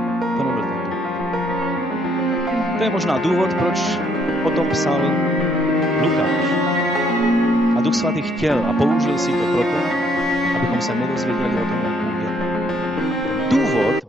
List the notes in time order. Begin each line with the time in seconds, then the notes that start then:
Already playing: F3 A#3 C#4 F4
0.08 F3
0.22 A#4
0.35 F3 G3
0.49 C#4
0.63 F3
0.77 C#4
0.91 F3
1.05 F4
1.19 F3
1.33 A#4
1.47 F3 C#4
1.62 C#4
1.76 F3 C4
1.90 G#3
2.04 F3
2.19 C4
2.32 F3
2.47 F4
2.61 F3 G#3
2.75 G#3
2.89 F3
3.03 G#3
3.16 F3
3.31 C4
3.44 F3 G3
3.58 F4
3.72 F3 G#3
3.86 G#3
4.00 D#3 G3
4.14 C4
4.28 D#3
4.42 D#4
4.56 D#3
4.70 G4
4.84 D#3 F3
4.98 C4
5.13 D#3
5.27 C4
5.40 D#3
5.55 D#4
5.69 D#3
5.82 G4
5.96 D#3 D#4
6.10 C4
6.24 F3 C#4
6.38 C#4
6.52 F3
6.66 F4
6.81 F3
6.95 G#4
7.09 F3 A#3
7.22 C#4
7.93 G#3
8.21 G#3
8.49 F3 A#3
8.63 C#4
8.77 F3
8.91 F4
9.05 F3 F4
9.18 C#4
9.33 F3
9.48 F4
9.61 F3 D#4
9.75 C#4
9.89 F3 C#4
10.03 F4
10.17 F3
10.31 C#4
10.45 F3
10.59 F4
10.73 F3 G#3
10.88 G#3
11.02 F3
11.16 C4
11.29 F3
11.43 G#3
11.57 F3
11.71 C4
11.85 F3
11.99 G#3
12.14 F3
12.27 C4
12.41 F3
12.55 G#3
12.69 F3
12.83 C4
12.97 D#3 C4
13.11 C4
13.25 D#3
13.39 D#4
13.53 D#3 G4
13.67 C4
13.81 D#3
13.95 D#4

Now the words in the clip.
to nebyl ten důvod. To je možná důvod, proč o tom psal Lukáš. A Duch Svatý chtěl a použil si to proto, abychom se my dozvěděli o tom, jak Bůh jedná. Ten důvod